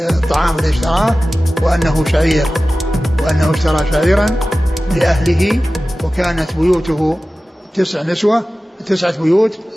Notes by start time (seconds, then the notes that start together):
0.09 E3 E4 G4, kick, cabasa
0.23 B4, cross-stick, cabasa
0.34 E1, closed hi-hat
0.48 cabasa, percussion blips
0.59 kick, cross-stick, closed hi-hat, cabasa
0.72 E1 B2, cabasa
0.83 E1 F#5, closed hi-hat
0.97 mid tom, cabasa, claves
1.08 kick, cross-stick, cabasa
1.22 E3, cabasa
1.32 E2, closed hi-hat
1.46 cabasa
1.57 kick, cross-stick, cabasa
1.71 cabasa
1.82 E1 B2, cross-stick, closed hi-hat, mid tom
1.96 cabasa
2.06 kick, cabasa
2.20 cabasa
2.31 E1 E3, closed hi-hat, claves
2.45 cabasa, percussion blips
2.55 kick, cross-stick, closed hi-hat, cabasa
2.69 E1, cabasa, percussion blips
2.80 E1, closed hi-hat
2.94 B2, mid tom, cabasa
3.05 kick, cabasa
3.19 cross-stick, cabasa
3.29 E2, closed hi-hat
3.43 E3, mid tom, cabasa
3.54 kick, cross-stick, cabasa
3.68 cabasa, claves
3.78 E1, closed hi-hat
3.92 cabasa
4.03 B2, kick, cabasa
4.17 cross-stick, cabasa
4.28 E1, closed hi-hat
4.41 cabasa, percussion blips
4.52 E3, kick, cross-stick, closed hi-hat, cabasa
4.66 E1, cabasa
4.77 E1, closed hi-hat
4.91 mid tom, cabasa
5.01 kick, cross-stick, cabasa, claves
5.15 B2, cabasa
5.26 E2, closed hi-hat
5.40 cabasa
5.50 kick, cross-stick, cabasa
5.64 E3, cabasa
5.75 E1, cross-stick, closed hi-hat, mid tom
5.89 cabasa
6.00 kick, cabasa
6.14 cabasa
6.24 E1 B2, closed hi-hat
6.38 cabasa, claves, percussion blips
6.49 kick, cross-stick, closed hi-hat, cabasa
6.63 E1, cabasa, percussion blips
6.73 E1 E3, closed hi-hat
6.87 mid tom, cabasa, percussion blips
6.98 kick, cabasa
7.12 cross-stick, cabasa
7.22 E2, closed hi-hat
7.36 E3, closed hi-hat, mid tom, cabasa
7.47 B3, kick, cross-stick, cabasa
7.61 cabasa
7.72 E1 D3, closed hi-hat, claves
7.86 E3, cabasa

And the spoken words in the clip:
الطعام الذي اشتراه وأنه شعير وأنه اشترى شعيرا لأهله وكانت بيوته تسع نسوة تسعة بيوت